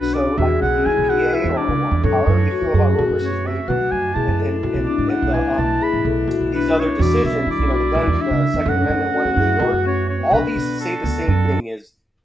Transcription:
Already playing: upright bass B1, woodwind section D3 B3 A4, marimba D4, french horn F#4, oboe B4
0.14 oboe D5
0.37 upright bass E2, woodwind section G#3 E4, marimba F#4, french horn G#4, oboe E5, frame drum
0.62 upright bass B1, oboe F#5, frame drum
0.86 upright bass E3, marimba E4, oboe G#5
0.98 upright bass B1
1.09 marimba F#4, oboe F#5
1.34 marimba E4, oboe E5
1.44 upright bass E2
1.57 marimba D4, oboe D5
1.68 upright bass C#3
1.91 upright bass E2
2.03 upright bass F#2, woodwind section E3 A3 F#4, french horn A4, marimba A4, oboe C#5, frame drum
2.27 upright bass F#2
2.51 marimba F#4
2.62 upright bass E2
2.74 upright bass F#2, marimba G#4, french horn G#4, frame drum
2.99 marimba F#4, frame drum
3.09 upright bass F#2
3.21 marimba C#4, oboe C#5
3.47 oboe E5
3.67 upright bass B1, woodwind section B2 D4, french horn F#4, marimba B4, oboe F#5, frame drum
3.92 upright bass F#2, oboe G#5
4.14 upright bass B2, french horn E4, marimba G#4, oboe A5
4.28 upright bass F#2
4.40 marimba A4
4.63 marimba F#4, frame drum
4.74 upright bass B1
4.86 marimba D4, oboe D5
4.98 upright bass G#2
5.09 oboe F#5
5.22 upright bass B1
5.33 marimba B4, oboe G#5, frame drum
5.58 upright bass B1, oboe A5
5.81 marimba G#4, oboe B5
5.93 upright bass A1
6.05 upright bass B1, marimba A4
6.28 marimba F#4, frame drum
6.41 upright bass B1
6.52 marimba D4, oboe B4
6.79 oboe C#5
6.99 upright bass E2, woodwind section D3 G#3 E4, french horn D4, marimba F#4, oboe D5, frame drum
7.23 upright bass B1, oboe E5, frame drum
7.47 upright bass E3, marimba E4
7.51 oboe D5
7.59 upright bass B1
7.71 marimba F#4, oboe D5
7.95 marimba E4, frame drum
8.07 upright bass E2
8.19 marimba D4, oboe E5
8.31 upright bass C#3
8.54 upright bass E2
8.65 upright bass F#2, woodwind section E3 A3 F#4, french horn C#4, marimba A4, oboe F#5, frame drum
8.89 upright bass F#2, frame drum
9.14 marimba F#4
9.25 upright bass E2
9.36 upright bass F#2, french horn E4, marimba G#4, frame drum
9.59 french horn F#4, marimba F#4, frame drum
9.72 upright bass F#2
9.83 marimba C#4, oboe C#5, frame drum
10.07 french horn C#4, oboe C#5
10.31 upright bass B1, woodwind section D3 B3 F#4, marimba D4, oboe B4, frame drum
10.56 upright bass B2, marimba B3, frame drum
10.81 oboe A4
11.03 upright bass D2, marimba B3, frame drum
11.28 upright bass F#2, marimba C#4, oboe A4, frame drum
11.52 marimba D4, frame drum

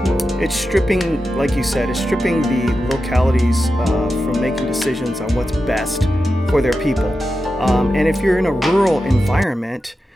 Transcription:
Already playing: steel-string acoustic guitar D3 C4 F4 A4, fm electric piano F5, ambient pad F5
0.03 808-style bass G1, steel-string acoustic guitar G2, fm electric piano G3 F4 A4, ambient pad A#3 A5 C6, kick, closed hi-hat
0.09 fm electric piano A#4 C5
0.29 steel-string acoustic guitar F3, closed hi-hat
0.53 steel-string acoustic guitar A#3, closed hi-hat
0.77 808-style bass G1, steel-string acoustic guitar F3, kick, closed hi-hat
1.01 steel-string acoustic guitar C4, finger snap, closed hi-hat
1.25 steel-string acoustic guitar A#3, closed hi-hat
1.48 808-style bass G1, steel-string acoustic guitar F3, kick, closed hi-hat
1.72 steel-string acoustic guitar C4, cross-stick, closed hi-hat
1.96 steel-string acoustic guitar G2, closed hi-hat
2.20 steel-string acoustic guitar F3, closed hi-hat
2.43 steel-string acoustic guitar A#3, synth pluck F5, closed hi-hat
2.67 808-style bass G1, steel-string acoustic guitar F3, kick, cross-stick
2.91 steel-string acoustic guitar C4, finger snap, closed hi-hat
3.15 808-style bass D2, steel-string acoustic guitar A#3, kick, closed hi-hat
3.39 steel-string acoustic guitar F3, closed hi-hat
3.63 steel-string acoustic guitar C4
3.84 808-style bass F1, steel-string acoustic guitar F2, fm electric piano F3 D#4, synth pluck D#4, ambient pad A4 D5 G5 D6, kick, closed hi-hat
3.88 fm electric piano G4 A4 D5
4.10 steel-string acoustic guitar D#3, closed hi-hat
4.34 steel-string acoustic guitar A3, closed hi-hat
4.58 steel-string acoustic guitar D#3, finger snap, closed hi-hat
4.82 steel-string acoustic guitar D4, finger snap, closed hi-hat
5.06 steel-string acoustic guitar A3, closed hi-hat
5.29 808-style bass F1, steel-string acoustic guitar D#3, kick, closed hi-hat
5.53 steel-string acoustic guitar D4, kick, closed hi-hat
5.77 steel-string acoustic guitar F2, closed hi-hat
6.01 808-style bass F2, steel-string acoustic guitar D#3, kick, closed hi-hat
6.25 steel-string acoustic guitar A3, closed hi-hat
6.48 808-style bass F1, steel-string acoustic guitar D#3, kick, cross-stick
6.72 steel-string acoustic guitar D4, fm electric piano G4 D#5, finger snap, closed hi-hat
6.96 808-style bass F1, steel-string acoustic guitar A3, fm electric piano A4 F5, kick, closed hi-hat
7.20 steel-string acoustic guitar D#3, fm electric piano G5, open hi-hat
7.44 steel-string acoustic guitar D4, fm electric piano C5 A5
7.65 808-style bass G1, fm electric piano G3 F4, steel-string acoustic guitar G3, ambient pad A#3 G4 F5 A5, kick, closed hi-hat
7.70 fm electric piano A4 A#4
8.15 steel-string acoustic guitar A#3, closed hi-hat
8.63 steel-string acoustic guitar F4, synth pluck D5, clap, closed hi-hat
8.87 closed hi-hat
9.10 808-style bass G2, steel-string acoustic guitar A4, kick, closed hi-hat
9.27 closed hi-hat
9.34 kick, cross-stick

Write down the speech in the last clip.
it's stripping, like you said, it's stripping the localities uh, from making decisions on what's best for their people. Um, and if you're in a rural environment